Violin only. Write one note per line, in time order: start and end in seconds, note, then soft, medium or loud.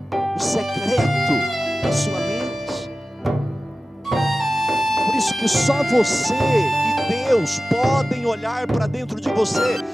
0.42 0.71 D5 medium
0.69 1.00 G5 medium
0.98 1.42 F5 loud
1.41 1.85 E5 medium
1.84 2.78 D5 medium
4.05 4.14 C#6 medium
4.12 4.43 A#5 medium
4.41 5.29 A5 medium
5.27 5.58 G5 medium
5.56 6.26 F5 medium
6.24 6.99 A5 loud
6.98 7.27 G5 medium
7.25 8.58 F5 medium
9.54 9.67 F6 medium
9.65 9.78 E6 medium
9.76 9.80 G6 medium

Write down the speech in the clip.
o secreto da sua mente. Por isso que só você e Deus podem olhar para dentro de você.